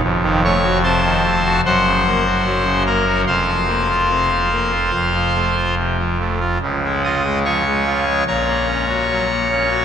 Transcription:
<<
  \new Staff \with { instrumentName = "Pipe organ" } { \time 4/4 \key f \phrygian \tempo 4 = 73 r8 <des'' des'''>8 <c'' a'' c'''>4 <c'' ges'' c'''>4. <bes' bes''>8 | <c'' f'' c'''>2. r4 | r8 <ees'' ees'''>8 <des'' aes'' des'''>4 <des'' bes'' des'''>2 | }
  \new Staff \with { instrumentName = "Pipe organ" } { \clef bass \time 4/4 \key f \phrygian << { f,16 ees16 a16 ges'16 c16 ees16 a16 ges'16 ges,16 des16 bes16 ges'16 ges16 des16 bes16 ges'16 | f,16 f16 bes16 f'16 c16 f16 bes16 f'16 f,16 f16 a16 f'16 c16 f16 a16 f'16 | des16 aes16 f'16 aes16 f16 aes16 f'16 aes16 bes,16 bes16 des'16 ges'16 ges16 bes16 des'16 ges'16 | } \\ { f,,2 ges,,2 | f,,2 f,,2 | des,2 bes,,2 | } >> }
>>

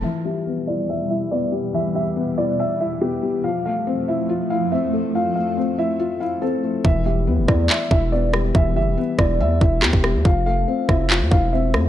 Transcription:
<<
  \new Staff \with { instrumentName = "Grand piano" } { \time 4/4 \key e \phrygian \tempo 4 = 141 e''8 e''4 d''4 e''8 d''8 r8 | e''8 e''4 d''4 e''8 g'4 | f''8 f''4 e''4 f''8 e''8 r8 | f''8 f''4 e''4 f''8 a'4 |
e''8 e''4 d''4 e''8 d''8 r8 | e''8 e''4 d''4 e''8 g'4 | f''8 f''4 e''4 f''8 e''8 r8 | }
  \new Staff \with { instrumentName = "Felt piano" } { \time 4/4 \key e \phrygian e8 g8 b8 e'8 e''8 e'8 b8 g8 | e8 g8 b8 e'8 e''8 e'8 b8 g8 | f8 a8 c'8 e'8 f'8 e'8 c'8 a8 | f8 a8 c'8 e'8 f'8 e'8 c'8 a8 |
e8 g8 b8 e'8 e''8 e'8 b8 g8 | e8 g8 b8 e'8 e''8 e'8 b8 g8 | f8 a8 c'8 e'8 f'8 e'8 c'8 a8 | }
  \new Staff \with { instrumentName = "Ambient pad" } { \clef bass \time 4/4 \key e \phrygian <e, b, g>1~ | <e, b, g>1 | <f, f a>1~ | <f, f a>1 |
r1 | r1 | r1 | }
  \new Staff \with { instrumentName = "808-style bass" } { \clef bass \time 4/4 \key e \phrygian r1 | r1 | r1 | r1 |
e,,4 e,16 e,,16 e,8 r8 e,,4. | e,,8 g,,16 e,,16 r8 e,,8 e,8 e,,8 e,16 e,,8 e,16 | f,,4 r8 f,,8. f,16 e,,4 f,8 | }
  \new DrumStaff \with { instrumentName = "Drums" } \drummode { \time 4/4 r4 r4 r4 r4 | r4 r4 r4 r4 | r4 r4 r4 r4 | r4 r4 r4 r4 |
bd4 r8 <bd ss>8 hc8 bd8 r8 ss8 | bd4 r8 <bd ss>8 r8 bd8 hc16 bd16 ss8 | bd4 r8 <bd ss>8 hc8 bd8 r8 ss8 | }
>>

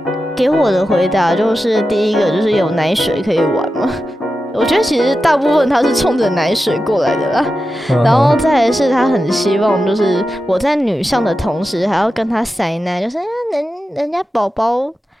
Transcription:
\new Staff \with { instrumentName = "Upright piano" } { \time 4/4 \key ees \minor \tempo 4 = 195 << { r1 | r1 | r1 | r1 |
r1 | r1 | r4. ges''16 f''16 e''8. d''16 c''4 | r1 |
r1 | r1 | r1 | } \\ { <ees des' fis' g' b'>4 r8 <ees des' fis' g' b'>4 r16 <ees des' fis' g' des''>8. r8 | <aes des' ees' ges' bes' ces''>4 r8 <aes des' ees' ges' bes' ces''>4 r16 <aes des' ees' ges' bes' des''>8. r8 | <des ees' fes' ces''>4 r8 <des ees' fes' ces''>8 r8. <ges des' ees' fes' aes' bes'>8. r8 | <b, cis' dis' eis' fis' ais'>4 r8 <b, cis' dis' eis' fis' ais'>4 r16 <b, cis' dis' eis' fis' ais'>8. r8 |
<f ees' aes' ces''>4 r8 <f ees' aes' ces''>8 r8. <bes, d' f' aes' ces''>8. r8 | <ees des' f' ges' bes'>4 r8 <ees des' f' ges' bes'>4 r16 <ees des' f' ges' bes'>8. r8 | <ees des' f' ges' bes'>4 r8 <ees des' f' ges' bes'>8 r8. <c d' e' bes'>8. r8 | <f ces' ees' aes'>8. r16 <f ces' ees' aes'>8. r16 <f ces' ees' f'>16 r16 <f ces' ees' aes'>8 r16 <f ces' ees' aes'>8. |
r16 <bes ees' f' aes'>16 r16 <bes ees' f' bes'>4. r4. r16 | <ees des' f' ges' bes'>1~ | <ees des' f' ges' bes'>1 | } >> }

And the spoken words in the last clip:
给我的回答就是第一个就是有奶水可以玩嘛。我觉得其实大部分他是冲着奶水过来的啦，嗯然后再来是他很希望就是我在女上的同时还要跟他塞奶，就是啊人人家宝宝